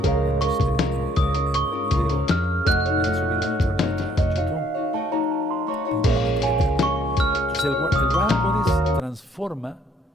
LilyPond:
<<
  \new Staff \with { instrumentName = "Glockenspiel" } { \time 4/4 \key bes \minor \tempo 4 = 80 r8 des'''4 ees'''8 des'''4 f'''8 ges'''8~ | ges'''2.~ ges'''8 r8 | r8 aes''8 des'''8 f'''8 f'''8 ees'''16 des'''16 bes''4 | }
  \new Staff \with { instrumentName = "Tine electric piano" } { \time 4/4 \key bes \minor << { r1 | r4. ees''16 f''16 f''8 a''16 bes''16 a''16 c'''16 des'''8 | r1 | } \\ { <aes' bes' des'' f''>2.~ <aes' bes' des'' f''>8 <a' des'' ees'' ges''>8~ | <a' des'' ees'' ges''>2.~ <a' des'' ees'' ges''>8 r8 | <aes' bes' des'' e'' f''>2.~ <aes' bes' des'' e'' f''>8 <ges' bes' des'' f''>8 | } >> }
  \new Staff \with { instrumentName = "Nylon-string guitar" } { \time 4/4 \key bes \minor <des f aes des' f' bes'>8 <aes des' f' bes'>8 <f aes des' f' bes'>8 <aes des' f' bes'>16 <aes des' f' bes'>8 <aes des' f' bes'>16 <aes des' f' bes'>16 <des f aes des' f' bes'>8. <a ees' ges' des''>16 <ees' ges' des''>16 | <f a ees' ges' des''>8 <a ees' ges' des''>8 <f a ees' ges' des''>8 <a ees' ges' des''>16 <ees' ges' des''>8 <ees' ges' des''>16 <a ees' ges' des''>16 <f a ees' ges' des''>8. <a ees' ges' des''>16 <ees' ges' des''>16 | <bes, f aes des' f' des''>8 <aes des' f' des''>16 <aes des' f' des''>16 <bes, f aes des' f' des''>8 <aes des' f' des''>16 <aes des' f' des''>8 <aes des' f' des''>16 <aes des' f' des''>8 <bes, f aes des' f' des''>8 <bes des' ges' des''>16 <des' ges' des''>16 | }
  \new Staff \with { instrumentName = "Fingered electric bass" } { \clef bass \time 4/4 \key bes \minor des,8. c,8. des,8. r16 des,8 f,8 f,,8~ | f,,8. ges,,8. f,,8 r2 | bes,,8. des,4.~ des,16 c,8 bes,,8 ees,8 | }
  \new DrumStaff \with { instrumentName = "Drums" } \drummode { \time 4/4 <hh bd>8 hh16 <hh bd>16 <hh sn>8 <hh bd>16 hh16 hh8 <hh bd>16 hh16 <hh sn>8 <hh bd>16 hh16 | hh8 hh16 <hh bd>16 <hh sn>16 <hh sn>16 <hh bd>16 hh16 r4 r4 | <cymc hh bd>8 hh16 <hh bd>16 <hh sn>8 <hh bd>16 hh16 hh8 <hh bd>16 hh16 <hh sn>8 <hh bd>16 hh16 | }
>>